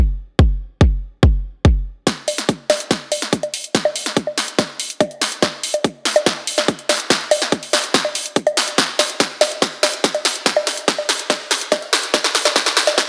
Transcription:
0.39 kick
0.81 kick
1.23 kick
1.65 kick
2.07 kick, snare, closed hi-hat
2.28 open hi-hat, high bongo
2.38 snare, closed hi-hat
2.49 kick, closed hi-hat
2.70 snare, open hi-hat, high bongo
2.80 closed hi-hat
2.91 kick, snare, closed hi-hat
3.12 open hi-hat, high bongo
3.22 snare, closed hi-hat
3.33 kick, closed hi-hat
3.43 closed hi-hat, high bongo
3.54 open hi-hat
3.64 closed hi-hat
3.75 kick, snare, closed hi-hat
3.85 high bongo
3.96 open hi-hat
4.06 snare, closed hi-hat
4.17 kick, closed hi-hat
4.27 high bongo
4.38 snare, open hi-hat
4.48 closed hi-hat
4.59 kick, snare, closed hi-hat, high bongo
4.80 open hi-hat
4.90 closed hi-hat
5.01 kick, closed hi-hat, high bongo
5.11 closed hi-hat
5.21 snare, open hi-hat
5.32 closed hi-hat
5.42 kick, snare, closed hi-hat, high bongo
5.63 open hi-hat
5.74 closed hi-hat, high bongo
5.84 kick, closed hi-hat
6.05 snare, open hi-hat
6.16 closed hi-hat, high bongo
6.26 kick, snare, closed hi-hat
6.47 open hi-hat
6.58 snare, closed hi-hat, high bongo
6.68 kick, closed hi-hat
6.79 closed hi-hat
6.89 snare, open hi-hat, high bongo
7.00 closed hi-hat
7.10 kick, snare, closed hi-hat
7.21 closed hi-hat
7.31 open hi-hat, high bongo
7.42 snare, closed hi-hat
7.52 kick, closed hi-hat
7.63 open hi-hat
7.73 snare, open hi-hat, high bongo
7.84 closed hi-hat
7.94 kick, snare, closed hi-hat
8.05 high bongo
8.15 open hi-hat
8.26 closed hi-hat
8.36 kick, closed hi-hat
8.47 closed hi-hat, high bongo
8.57 snare, open hi-hat
8.68 closed hi-hat
8.78 kick, snare, closed hi-hat
8.99 snare, open hi-hat, high bongo
9.10 closed hi-hat
9.20 kick, snare, closed hi-hat
9.41 snare, open hi-hat, high bongo
9.52 closed hi-hat
9.62 kick, snare, closed hi-hat
9.83 snare, open hi-hat, high bongo
9.94 closed hi-hat
10.04 kick, snare, closed hi-hat
10.15 closed hi-hat, high bongo
10.25 snare, open hi-hat
10.36 closed hi-hat
10.46 kick, snare, closed hi-hat
10.56 high bongo
10.67 snare, open hi-hat
10.77 closed hi-hat
10.88 kick, snare, closed hi-hat
10.98 high bongo
11.09 snare, open hi-hat
11.19 closed hi-hat
11.30 kick, snare, closed hi-hat, high bongo
11.51 snare, open hi-hat
11.61 closed hi-hat
11.72 kick, snare, closed hi-hat, high bongo
11.82 closed hi-hat
11.93 snare, open hi-hat
12.03 closed hi-hat
12.14 kick, snare, closed hi-hat, high bongo
12.24 snare
12.35 snare, open hi-hat
12.45 snare, closed hi-hat, high bongo
12.56 kick, snare, closed hi-hat
12.66 snare
12.77 snare, open hi-hat
12.87 snare, closed hi-hat, high bongo
12.98 kick, snare, closed hi-hat

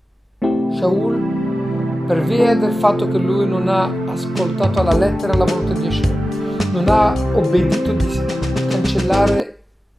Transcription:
0.42 C3 E3 G3 A3 C4 E4 G4
2.38 F3 A3 C4 F4 A4
4.36 snare
4.63 mid tom
4.77 floor tom
4.91 G1 D3 G3 A3 D4 G4 A4, kick, closed hi-hat
5.19 closed hi-hat
5.33 G1, kick
5.48 snare, closed hi-hat
5.62 A1
5.76 closed hi-hat
5.90 G1
6.03 G1, kick, closed hi-hat
6.32 closed hi-hat
6.59 G2, snare, closed hi-hat
6.86 C2 E3 C4 E4 G4 C5, kick, closed hi-hat
7.01 B1
7.15 C2, closed hi-hat
7.44 closed hi-hat
7.57 C2
7.72 snare, closed hi-hat
7.85 E2
8.00 kick, closed hi-hat
8.14 C2
8.28 snare
8.41 C2, snare
8.56 C3, snare
8.70 snare
8.84 C2, snare
8.98 snare
9.11 G#1 C4 E4 G4 A4, snare
9.26 snare

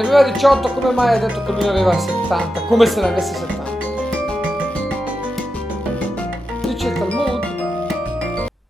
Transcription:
Already playing: G2
0.04 G3 G4 G5, high bongo, high conga, high timbale, long guiro, maracas
0.19 B3 B4 D5, high conga
0.35 high bongo, high conga, high timbale, low timbale, short guiro, maracas
0.51 D2 G3 F4 G4 F5 G5, high bongo, high conga, short guiro, maracas
0.66 high bongo, high conga, high timbale, long guiro, maracas
0.82 D2 B3 B4 D5, high bongo, high conga, high timbale
0.98 C2, high bongo, low bongo, high conga, short guiro, maracas
1.03 low timbale
1.13 G3 G4 G5, high bongo, high conga, low timbale, short guiro, maracas
1.29 D#5 D#6, high bongo, high conga, high timbale, long guiro, claves, maracas
1.46 A#3 A#4 C5, high conga
1.61 G4 G5, high bongo, high conga, high timbale, low timbale, short guiro, maracas
1.76 G2 G3 G4 A#4 G5 A#5, high bongo, high conga, short guiro, maracas
1.92 C5 C6, high bongo, high conga, low conga, high timbale, long guiro, claves, maracas
2.08 A#3 A#4 C5 A#5, high bongo, high conga, high timbale, maracas
2.23 F2, high bongo, low bongo, high conga, low timbale, short guiro, maracas
2.39 G#3 G#4 G#5, high bongo, high conga, high timbale, short guiro, claves, maracas
2.55 G#3 G#4 G#5, high bongo, high conga, high timbale, long guiro, maracas
2.71 C4 C5 D#5, high conga
2.86 high bongo, high conga, high timbale, low timbale, short guiro, claves, maracas
3.02 F2 G#3 F4 G4 F5 G5, high bongo, high conga, short guiro, maracas
3.18 high bongo, high conga, high timbale, long guiro, maracas
3.34 C4 C5 D#5, high bongo, high conga, high timbale
3.50 D2, high bongo, low bongo, high conga, high timbale, low timbale, short guiro, claves, maracas
3.65 G#3 G#4 G#5, high bongo, high conga, short guiro, maracas
3.81 C5 C6, high bongo, high conga, high timbale, long guiro, claves, maracas
3.97 C4 C5 D5, high conga, maracas
4.13 D5 D6, high bongo, high conga, high timbale, low timbale, short guiro, maracas
4.28 D2 G#3 G#4 G#5, high bongo, high conga, short guiro, maracas
4.44 D5 D6, high bongo, high conga, low conga, high timbale, long guiro, claves, maracas
4.60 C4 C5 D5, high bongo, high conga, low conga, high timbale, maracas
4.75 G1 C5 C6, high bongo, low bongo, high conga, low timbale, short guiro, maracas
4.91 G3 G4 G5, high bongo, high conga, high timbale, short guiro, claves, maracas
5.06 G3 G4 B4 G5 B5, high bongo, high conga, high timbale, long guiro, maracas
5.23 B3 B4 D5, high conga, maracas
5.38 high bongo, high conga, short guiro, claves, maracas
5.54 D2 G3 G4 G5, high bongo, high conga, short guiro, maracas
5.70 high bongo, high conga, low timbale, long guiro, maracas
5.85 C2 B3 B4 D5, high bongo, high conga, low timbale
6.01 A#1, high bongo, high conga, low timbale, short guiro, claves, maracas
6.17 F3 F4 F5, low bongo, high conga, low timbale, short guiro, maracas
6.33 high bongo, high conga, high timbale, long guiro, claves
6.49 A#3 A#4 A#5, high bongo, high conga, high timbale
6.64 high bongo, high conga, low timbale, short guiro
6.80 F2 F3 F4 A#4 F5 A#5, high conga, short guiro
6.96 high bongo, high conga, low conga, high timbale, long guiro, claves
7.11 A#3 A#4 D5 A#5 D6, high bongo, high conga
7.27 D#2, high bongo, low bongo, high conga, high timbale, low timbale, short guiro
7.43 F3 F4 F5, high bongo, high conga, high timbale, short guiro, claves
7.58 F3 F4 D#5 F5 D#6, high bongo, high conga, long guiro
7.74 high bongo, high conga
7.90 D#4 D5 D#5 D6 D#6, high bongo, high conga, high timbale, low timbale, short guiro, claves
8.06 A#1 D#5 D#6, high conga, short guiro
8.21 F3 F4 D5 F5 D6, high bongo, high conga, high timbale, long guiro
8.37 G1 A#3 A#4 C5 A#5 C6, high bongo, high conga

